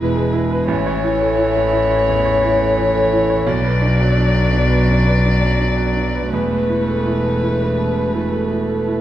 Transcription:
0.00 0.71 E1 medium
0.00 0.71 B2 medium
0.00 0.16 G#3 medium
0.00 0.64 G#3 medium
0.00 0.33 E4 medium
0.00 0.51 B4 medium
0.00 0.64 B4 medium
0.16 0.44 G#3 medium
0.33 0.61 E4 medium
0.51 0.69 B4 medium
0.67 2.03 A1 medium
0.67 3.49 A1 medium
0.67 3.49 E3 medium
0.67 3.49 C#5 medium
0.86 1.14 C#5 medium
1.04 1.31 E4 medium
1.21 1.49 A3 medium
1.38 1.66 E4 medium
1.56 1.83 A3 medium
1.73 2.01 E4 medium
1.90 2.18 C#5 medium
2.08 2.36 E2 medium
2.25 2.53 C#5 medium
2.43 2.71 E4 medium
2.60 2.88 A3 medium
2.78 3.06 E4 medium
2.95 3.23 A3 medium
3.13 3.41 E4 medium
3.30 3.47 C#5 medium
3.47 4.84 B1 medium
3.47 6.33 B1 medium
3.47 6.31 F#3 medium
3.47 6.31 D5 medium
3.65 3.93 B4 medium
3.82 4.10 D4 medium
4.01 4.29 F#3 medium
4.17 4.46 D4 medium
4.35 4.63 F#3 medium
4.52 4.81 D4 medium
4.69 4.98 B4 medium
4.88 5.16 F#2 medium
5.06 5.34 B4 medium
5.23 5.52 D4 medium
5.42 5.70 F#3 soft
5.59 5.88 D4 medium
5.77 6.06 F#3 medium
5.96 6.25 D4 medium
6.15 6.33 B4 soft
6.31 9.01 E1 medium
6.31 7.75 E2 medium
6.31 8.98 A3 medium
6.31 8.98 B4 medium
6.51 6.80 B4 medium
6.69 6.98 E4 soft
6.88 7.17 A3 soft
7.06 7.35 E4 medium
7.25 7.53 A3 soft
7.43 7.71 E4 soft
7.60 7.89 B4 medium
7.78 8.07 B2 soft
7.96 8.25 B4 medium
8.14 8.43 E4 soft
8.32 8.61 A3 soft
8.51 8.80 E4 soft
8.69 8.98 A3 soft
8.87 9.01 E4 medium

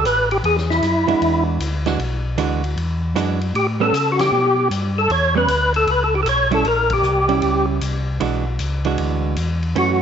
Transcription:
0.04 0.42 A1 medium
0.04 0.29 B4 loud
0.04 hi-hat pedal medium
0.04 ride medium
0.31 0.38 G4 medium
0.31 ride soft
0.43 0.81 E2 medium
0.43 0.57 G#4 medium
0.43 ride medium
0.58 snare soft
0.70 1.44 E4 medium
0.70 snare soft
0.82 1.06 F#2 medium
0.82 hi-hat pedal soft
0.82 ride medium
1.07 1.14 F#2 soft
1.07 1.57 E3 soft
1.07 1.58 G#3 medium
1.07 1.58 D4 medium
1.07 1.58 F#4 medium
1.07 ride soft
1.21 1.59 E2 medium
1.21 ride medium
1.59 1.97 D2 medium
1.59 hi-hat pedal medium
1.59 ride medium
1.86 1.98 E3 medium
1.86 1.98 G#3 medium
1.86 1.98 D4 medium
1.86 1.99 F#4 medium
1.86 snare soft
1.86 ride soft
1.99 2.37 B1 medium
1.99 ride medium
2.37 2.75 D2 medium
2.37 2.61 E3 medium
2.37 2.61 G#3 medium
2.37 2.61 D4 medium
2.37 2.62 F#4 medium
2.37 hi-hat pedal soft
2.37 ride medium
2.64 ride soft
2.76 3.14 E2 medium
2.76 ride soft
3.15 3.53 F#2 medium
3.15 3.39 E3 medium
3.15 3.39 G#3 medium
3.15 3.39 D4 medium
3.15 3.39 F#4 medium
3.15 hi-hat pedal medium
3.15 ride medium
3.41 ride soft
3.54 3.92 A2 medium
3.54 3.67 G4 medium
3.54 ride medium
3.80 3.92 G3 medium
3.80 3.93 B3 medium
3.80 3.93 C#4 medium
3.80 4.11 A4 medium
3.93 4.31 C#3 medium
3.93 hi-hat pedal medium
3.93 ride medium
4.12 4.20 F#4 medium
4.19 4.68 G4 medium
4.19 snare medium
4.19 ride medium
4.32 4.70 B2 medium
4.70 5.08 G2 medium
4.70 hi-hat pedal medium
4.70 ride medium
4.98 5.11 A4 medium
5.09 5.47 E2 medium
5.09 5.35 C#5 loud
5.09 ride medium
5.35 5.47 G3 medium
5.35 5.48 B3 medium
5.35 5.48 C#4 medium
5.35 5.73 B4 medium
5.48 5.86 D2 medium
5.48 hi-hat pedal medium
5.48 ride medium
5.74 5.91 A4 medium
5.74 ride soft
5.87 6.25 C#2 medium
5.87 ride medium
5.91 6.03 B4 medium
6.04 6.14 A4 medium
6.15 6.21 G4 medium
6.23 6.63 B1 medium
6.23 6.28 A4 medium
6.23 hi-hat pedal medium
6.23 ride medium
6.29 6.52 C#5 medium
6.51 6.64 G3 medium
6.51 6.64 C#4 medium
6.51 6.64 E4 medium
6.51 6.67 A4 medium
6.51 ride soft
6.65 7.03 A#1 medium
6.65 6.93 A#4 medium
6.65 ride soft
6.90 7.66 G4 medium
6.90 kick medium
6.90 ride medium
7.03 7.41 C2 medium
7.03 hi-hat pedal soft
7.29 7.79 G3 medium
7.29 7.79 C#4 medium
7.29 7.80 E4 medium
7.29 ride soft
7.42 7.81 C#2 medium
7.42 ride medium
7.81 8.19 C2 medium
7.81 hi-hat pedal medium
7.81 ride medium
8.20 8.58 B1 medium
8.20 8.43 E3 medium
8.20 8.44 G#3 medium
8.20 8.44 D4 medium
8.20 8.44 F#4 medium
8.20 ride medium
8.59 8.97 C#2 medium
8.59 hi-hat pedal medium
8.59 ride medium
8.85 9.35 E3 medium
8.85 9.35 G#3 medium
8.85 9.35 D4 medium
8.85 9.35 F#4 medium
8.85 ride soft
8.98 9.36 D2 medium
8.98 ride medium
9.36 9.75 E2 medium
9.36 hi-hat pedal soft
9.36 ride medium
9.63 ride soft
9.76 10.02 F#2 medium
9.76 9.99 E3 medium
9.76 9.99 A3 medium
9.76 9.99 C#4 medium
9.76 10.01 F#4 medium
9.76 ride medium

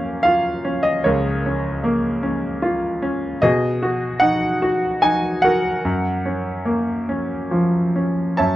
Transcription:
0.00 1.01 F#2 soft
0.00 1.01 A#3 soft
0.00 0.65 C#4 soft
0.00 1.05 A#4 soft
0.00 1.04 C#5 medium
0.00 0.21 F5 medium
0.23 1.80 F4 soft
0.23 0.85 F5 medium
0.65 1.44 C#4 soft
0.83 1.03 D#5 medium
1.04 3.38 C#2 medium
1.04 2.58 A#4 soft
1.04 2.57 C#5 medium
1.46 2.21 C#4 soft
1.84 3.38 A#3 soft
2.23 3.01 C#4 soft
2.62 3.40 F4 soft
3.02 3.41 C#4 soft
3.42 5.80 B2 medium
3.42 4.57 G#4 medium
3.42 4.17 D#5 medium
3.82 4.60 F#4 soft
4.20 5.01 D#4 soft
4.20 5.03 F#5 medium
4.62 5.43 F#4 medium
5.02 5.82 D#4 soft
5.02 5.44 G#5 medium
5.42 5.83 F#4 soft
5.42 7.92 A#4 medium
5.42 7.91 F#5 medium
5.85 8.35 F#2 medium
6.25 7.07 C#4 soft
6.65 8.35 A#3 soft
7.09 7.94 C#4 soft
7.51 8.36 F3 soft
7.96 8.38 C#4 soft
8.37 8.55 F#2 soft
8.37 8.55 C#5 soft
8.37 8.55 E5 soft
8.37 8.55 A5 medium

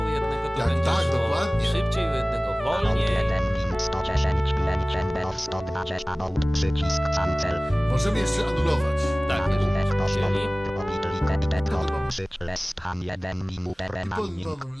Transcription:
0.00 0.61 A1 loud
0.00 2.80 A3 medium
0.00 0.67 A4 loud
0.21 1.06 G4 medium
0.21 1.06 A4 soft
0.21 1.06 C#5 medium
0.65 1.48 E2 medium
0.65 1.73 C#5 loud
1.09 1.93 G4 medium
1.09 1.94 A4 soft
1.09 1.94 C#5 medium
1.53 2.80 A1 medium
1.74 1.96 D5 loud
1.94 2.81 G4 medium
1.94 2.81 A4 soft
1.94 2.81 C#5 medium
1.94 2.62 E5 loud
2.60 2.85 D5 loud
2.83 4.11 A1 medium
2.83 6.34 A3 medium
2.83 3.72 C#5 loud
3.71 4.57 F#4 soft
3.71 5.93 A4 medium
3.71 4.57 A4 soft
3.71 4.58 E5 medium
4.15 5.04 C#2 medium
4.60 5.46 F#4 soft
4.60 5.46 A4 soft
4.60 5.46 E5 medium
5.04 6.34 A1 medium
5.47 6.34 F#4 soft
5.47 6.35 A4 soft
5.47 6.35 E5 medium
6.37 7.71 D2 medium
6.37 9.42 D3 medium
6.83 7.67 E5 loud
7.26 8.12 A3 soft
7.26 8.12 D4 soft
7.26 8.12 F#4 medium
7.70 8.54 A1 medium
7.70 8.16 D5 loud
8.14 9.00 C#4 soft
8.14 9.00 D4 soft
8.14 9.01 F#4 medium
8.14 8.82 B4 loud
8.58 9.42 D2 medium
8.80 9.48 C#5 loud
9.03 9.45 C#4 soft
9.03 9.46 D4 soft
9.03 9.46 F#4 medium
9.46 11.17 G1 loud
9.46 12.10 G3 medium
9.46 9.92 D5 loud
9.90 10.78 B4 loud
10.34 11.19 D4 medium
10.34 11.19 G4 soft
10.34 11.19 B4 medium
10.79 11.35 A4 medium
11.21 12.05 D2 medium
11.21 12.06 D4 medium
11.21 12.07 G4 soft
11.21 12.07 B4 medium
11.65 12.10 G4 medium

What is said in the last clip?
U jednego to Jak będzie tak, szło dokładnie. szybciej, u jednego wolniej. 1 minut 110 5 MB of 120 about przycisk cancel. Możemy jeszcze anulować. Tak, jeżeli Nagłówek poziom. No to mamy- less than 1 minut remaining.